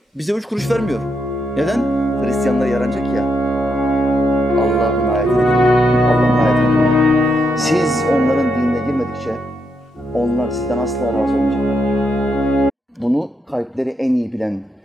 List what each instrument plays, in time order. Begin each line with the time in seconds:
0.57 tuba C#2, timpani C#3, trombone section C#3 G#3, french horn section F4, trumpet section C#5 F5
1.73 french horn section C#4
2.13 french horn section G#3
2.94 french horn section C#4
3.71 french horn section C#4
4.49 french horn section F4
5.24 tuba B1, trombone section D#3 B3, french horn section F#4, trumpet section F#4 D#5
6.40 french horn section D#4
6.79 french horn section D#4
7.57 tuba F#1, french horn section A#3, trombone section C#4, trumpet section F#5
8.38 trombone section C#3
9.96 tuba C#2, trombone section C#3 C#4, french horn section F4, trumpet section G#4 F5
11.13 french horn section C#4
11.51 french horn section G#3
12.32 french horn section C#4